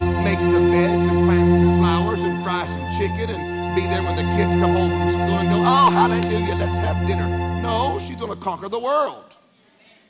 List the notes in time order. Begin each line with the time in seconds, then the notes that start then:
Already playing: F2 F3 F4 A5
0.16 A5
0.75 F2
1.35 A5
2.00 F2
2.65 A5
3.33 F2 F3 F4 F5 A5